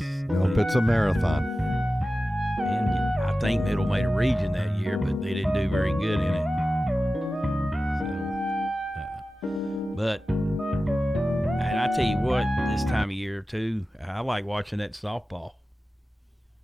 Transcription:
0.00 C#3
0.29 E3 C#4 D#4 B4
0.44 F#2
0.59 F#5
0.86 G1 G#5
1.15 G#1 G#3 B3 F#4 A#4 F#5
1.59 G#1 F#5
1.72 B1
2.01 B1 G#5
2.29 G#1 G#5
2.57 G#3 B3 F#4 A#4 F#5
2.86 B1 F#5
3.14 G1 C#5
3.43 G#1 G#3 B3 F#4 A#4 D#5
3.72 G#1
4.01 B1
4.29 G#1
4.58 G#2
4.86 G#3 A#3 F#4 A#4
4.92 B3
5.01 C#2
5.43 C2 D#5
5.71 C#2 E3 C#4 D#4 B4 C#5
6.02 D#5
6.16 C#2
6.29 D#2
6.45 F#5
6.58 D#2
6.86 B1 C#5
7.14 E3 C#4 D#4 B4
7.22 C#5
7.31 D#5
7.43 C#2
7.72 D2 F#5
8.00 G3 C#4 D#4 A#4 G5
9.43 G3 C#4 D#4 A#4
10.28 G#1 G#3 C#4 F#4 A#4
10.59 D#5
10.73 G#1
10.86 C#2 C#5
11.14 E1 A3 E4 F#4 D5
11.43 E1 F#5
11.71 A3 E4 F#4 D5
12.00 F#1
12.29 C2 G#5
12.57 C#2 B3 D#4 F#4 C#5
12.86 C#2 F#5

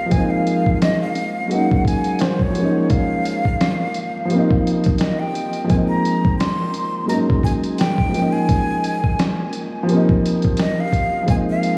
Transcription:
Already playing: F3 G3 A#3 C4 D#4 F5
0.06 F3 G#3
0.11 A#3 G#5, kick, closed hi-hat
0.16 C4 D#4
0.30 F5
0.47 closed hi-hat
0.66 kick
0.82 D#5, snare, closed hi-hat
1.01 F5
1.15 closed hi-hat
1.48 F#3 G#3 A#3 F#5, closed hi-hat
1.53 C#4 D#4
1.71 kick
1.85 G#5, kick, closed hi-hat
2.04 closed hi-hat
2.19 C5, snare, closed hi-hat
2.39 C#5, kick
2.50 F3 G3
2.55 A#3, closed hi-hat
2.60 G#3 C#4 D#4
2.90 F5, kick, closed hi-hat
3.25 closed hi-hat
3.45 kick
3.61 snare, closed hi-hat
3.94 closed hi-hat
4.25 F3 G3
4.30 A#3, closed hi-hat
4.35 C4 D#4
4.51 kick
4.67 closed hi-hat
4.84 kick, closed hi-hat
4.98 D#5, snare, closed hi-hat
5.19 G5
5.35 closed hi-hat
5.53 closed hi-hat
5.64 F3 G#3
5.69 A#3 G#5, kick, closed hi-hat
5.74 C4 D#4
5.88 A#5
6.05 closed hi-hat
6.25 kick
6.39 C6, snare, closed hi-hat
6.74 closed hi-hat
7.06 F#3 G#3 A#3 A#5, closed hi-hat
7.11 C#4 D#4
7.30 kick
7.43 G#5, kick, closed hi-hat
7.64 closed hi-hat
7.78 G5, snare, closed hi-hat
7.98 kick
8.09 F3 G#3
8.14 A#3 C#4, closed hi-hat
8.22 D#4
8.32 G#5
8.49 kick, closed hi-hat
8.84 closed hi-hat
9.04 kick
9.19 snare, closed hi-hat
9.53 closed hi-hat
9.83 F3 G3
9.89 A#3, closed hi-hat
9.93 C4 D#4
10.09 kick
10.26 closed hi-hat
10.42 kick, closed hi-hat
10.57 D#5, snare, closed hi-hat
10.80 F5
10.93 kick, closed hi-hat
11.23 F3 G#3
11.28 A#3 G#5, kick, closed hi-hat
11.32 C4 D#4
11.50 F5
11.63 closed hi-hat

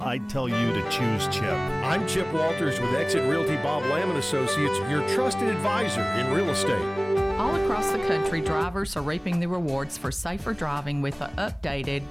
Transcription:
0.49 G2 D3 B3 G4 D5
0.68 D3 B3 G4 B4
0.84 G2 D3 B3 G4
0.99 G2 D3 B3 G4 A4
1.17 G2 D3 B3 G4
1.33 D3 B3 G4
1.49 A2 D3 A3 F#4
1.68 D3 A3 F#4 A4
1.83 A2 D3 A3 F#4 G4
1.99 A2 D3 A3 F#4 A4
2.17 A2 D3 A3 F#4
2.32 D3 A3 F#4 B4
2.47 G2 D3 B3 G4 D5
2.65 D3 B3 G4 D5
2.81 G2 D3 B3 G4 B4
2.97 G2 D3 B3 G4 D5
3.16 G2 D3 B3 G4 E5
3.31 D3 B3 G4 D5
3.47 A2 D3 A3 F#4 D5
3.65 D3 A3 F#4 B4
3.77 B4
3.82 A2 D3 A3 F#4 C5
3.96 A2 D3 A3 F#4 B4
4.16 A2 D3 A3 F#4
4.31 D3 A3 F#4 A4
4.47 G2 D3 B3 G4 D5
4.65 D3 B3 G4 B4
4.81 G2 D3 B3 G4
4.96 G2 D3 B3 G4 A4
5.14 G2 D3 B3 G4
5.30 D3 B3 G4
5.47 A2 D3 A3 F#4 A4
5.64 D3 A3 F#4 C5
5.80 A2 D3 A3 F#4 D5
5.96 A2 D3 A3 F#4 E5
6.14 A2 D3 A3 F#4
6.30 D3 A3 F#4 D5
6.45 G2 D3 B3 G4 D5
6.63 D3 B3 G4 B4
6.80 G2 D3 B3 G4
6.96 G2 D3 B3 G4 A4
7.14 G2 D3 B3 G4
7.30 D3 B3 G4 A4
7.45 G2 D3 B3 G4
7.64 D3 B3 G4
7.70 A4
7.74 G4
7.80 G2 D3 B3 G4
7.95 G2 D3 B3 F#4 G4
8.01 G4
8.12 G2 D3 B3 G4
8.29 D3 B3 G4
8.44 G2 D3 B3 G4

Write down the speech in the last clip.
I'd tell you to choose Chip. I'm Chip Walters with Exit Realty Bob Lamb and Associates, your trusted advisor in real estate. All across the country, drivers are reaping the rewards for safer driving with the updated